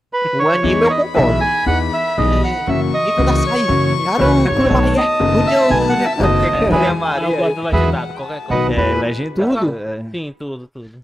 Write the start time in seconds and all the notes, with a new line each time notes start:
0.13 B4
0.39 C#5
0.63 E2 E3 B3 D#4 G#4 B5
0.90 D#5
1.14 B1 B2 E3 B3 D#4 G#4 E5
1.41 G#5
1.66 E2 E3 B3 D#4 G#4 F#5
1.93 E5
2.18 B1 B2 E3 B3 D#4 G#4 D#5
2.44 F#5
2.66 F#1 F#2 E3 F#3 A#3 C#4 F#4 E5 C#6
2.94 D#5
3.17 C#2 C#3 E3 A#3 C#4 F#4
3.37 D#5
3.47 C#5
3.68 F#1 F#2 E3 F#3 A#3 C#4 F#4
4.18 C#2 C#3 E3 A#3 C#4 F#4 B4
4.47 G#1 C#5
4.56 A1
4.63 A#1
4.68 B1 B2 D#3 A3 B3 F#4 A5
4.98 D#5
5.20 F#1 F#2 D#3 A3 B3 F#4
5.47 E5
5.69 B1 B2 D#3 A3 B3 F#4 G#5
5.89 F#5
6.05 E5
6.20 F#1 F#2 D#3 A3 B3 F#4 D#5
6.53 C#2
6.58 D2
6.66 D#2
6.71 E2 E3 F#3 G#3 G#4 B4 E5 G#5
7.72 E2 E3 F#3 G#3 G#4 B4 E5 F#5
8.23 A5
8.50 B1 B2 D#3 F#3 B4 D#5 F#5
8.75 E2 G#3 E4 F#4 B4 G#5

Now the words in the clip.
O anime eu concordo. É... Nico da Sai. Garu Kurumaie. O Dio- Quer que tenha Não, eu Maria? gosto do legendado, qualquer coisa. É, legendado. Tudo? É. Sim, tudo, tudo.